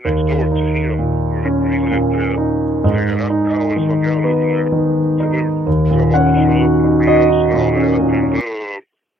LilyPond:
\new Staff \with { instrumentName = "Grand piano" } { \time 6/8 \key ees \minor \tempo 4. = 43 << { r2. | r2. | r8 ges''4 ees''4. | } \\ { ees,8 ees'8 bes,8 des'8 bes,8 ees'8 | aes,8 ees'8 ees8 ces'8 ees8 ees'8 | ees,16 bes,16 des'16 ees'16 ges'16 ees'16 ges'16 ees'16 bes,16 des'16 bes,16 des'16 | } >> }